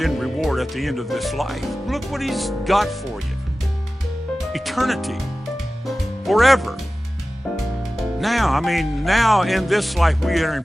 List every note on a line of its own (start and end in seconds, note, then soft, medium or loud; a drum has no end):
0.04 0.43 F2 medium
0.04 1.15 F3 soft
0.04 1.15 A3 medium
0.04 1.15 C4 medium
0.04 1.15 D4 medium
0.04 kick medium
0.04 crash medium
0.43 0.82 D2 medium
0.43 0.81 A4 medium
0.43 kick soft
0.43 hi-hat pedal medium
0.43 ride medium
0.69 ride medium
0.83 1.22 A#1 medium
0.83 1.10 A#4 medium
0.83 kick soft
1.09 1.23 C5 medium
1.09 snare soft
1.23 1.62 A1 medium
1.23 1.85 D5 medium
1.23 kick soft
1.23 hi-hat pedal medium
1.23 ride medium
1.49 snare medium
1.49 ride soft
1.62 1.86 G1 medium
1.62 2.23 F3 medium
1.62 2.23 G#3 soft
1.62 2.23 B3 soft
1.62 2.23 D4 medium
1.62 kick soft
1.62 snare soft
1.62 ride medium
1.88 muted upright bass stroke soft
1.88 kick medium
2.02 2.41 F1 medium
2.02 2.40 G4 medium
2.02 kick soft
2.02 hi-hat pedal medium
2.02 ride medium
2.28 2.79 F3 medium
2.28 2.79 G#3 medium
2.28 2.79 B3 medium
2.28 2.79 D4 medium
2.28 ride medium
2.41 2.80 G1 medium
2.41 2.67 A#4 medium
2.41 kick soft
2.69 2.82 B4 medium
2.81 3.20 G#1 medium
2.81 3.44 D5 medium
2.81 kick soft
2.81 hi-hat pedal medium
2.81 ride medium
3.07 ride soft
3.21 3.60 C2 medium
3.21 kick soft
3.21 ride medium
3.47 kick medium
3.60 3.99 D2 medium
3.60 3.99 G4 soft
3.60 kick soft
3.60 hi-hat pedal medium
3.60 ride medium
3.87 ride soft
4.00 4.39 D#2 medium
4.00 4.27 A#4 medium
4.00 kick soft
4.00 ride medium
4.28 4.41 C5 medium
4.40 4.79 E2 medium
4.40 5.03 D#5 medium
4.40 kick soft
4.40 hi-hat pedal medium
4.40 ride medium
4.66 snare soft
4.66 ride soft
4.79 5.18 F2 medium
4.79 5.41 G#3 medium
4.79 5.41 C4 medium
4.79 5.41 D#4 medium
4.79 5.41 G4 medium
4.79 kick soft
4.79 ride medium
5.19 5.58 C3 medium
5.19 kick soft
5.19 hi-hat pedal medium
5.19 ride medium
5.46 5.83 D5 medium
5.46 ride soft
5.59 5.98 A#2 medium
5.59 kick soft
5.59 ride medium
5.85 6.23 C5 medium
5.85 snare medium
5.99 6.38 G2 loud
5.99 kick soft
5.99 hi-hat pedal medium
5.99 ride medium
6.25 6.76 G3 medium
6.25 6.76 A#3 medium
6.25 6.77 D4 medium
6.25 6.77 F4 medium
6.25 snare soft
6.25 ride soft
6.38 6.77 D#2 medium
6.38 kick soft
6.38 ride medium
6.64 ride soft
6.78 7.17 D2 medium
6.78 kick soft
6.78 hi-hat pedal medium
6.78 ride medium
7.05 ride soft
7.18 7.42 C2 medium
7.18 kick soft
7.18 ride medium
7.45 7.96 G3 medium
7.45 7.95 A#3 medium
7.45 7.96 D4 medium
7.45 7.96 F4 medium
7.45 muted upright bass stroke soft
7.58 7.97 A#1 medium
7.58 kick soft
7.58 hi-hat pedal soft
7.58 ride medium
7.85 ride soft
7.97 8.22 A1 medium
7.97 8.58 A3 medium
7.97 8.58 C4 medium
7.97 8.58 E4 medium
7.97 8.58 F4 medium
7.97 kick soft
7.97 ride medium
8.24 muted upright bass stroke soft
8.24 snare soft
8.38 8.61 C2 medium
8.38 kick soft
8.38 hi-hat pedal medium
8.38 ride medium
8.63 9.00 G5 loud
8.63 muted upright bass stroke soft
8.63 ride soft
8.77 9.16 G1 medium
8.77 kick soft
8.77 ride medium
9.05 9.41 F5 medium
9.17 9.55 B1 medium
9.17 kick soft
9.17 hi-hat pedal medium
9.17 ride medium
9.42 9.93 G3 medium
9.42 9.93 B3 medium
9.42 9.93 D4 medium
9.42 9.93 E4 medium
9.42 ride soft
9.56 9.95 C2 medium
9.56 kick soft
9.56 ride medium
9.96 10.35 D2 medium
9.96 kick soft
9.96 hi-hat pedal medium
9.96 ride medium
10.22 10.34 G3 medium
10.22 10.34 B3 medium
10.22 10.35 D4 medium
10.22 10.35 E4 medium
10.22 ride soft
10.36 10.50 E2 medium
10.36 10.62 E5 medium
10.36 kick soft
10.36 ride medium
10.49 10.62 C2 medium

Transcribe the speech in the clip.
in reward at the end of this life. Look what He's got for you eternity, forever. Now, I mean, now in this life, we are in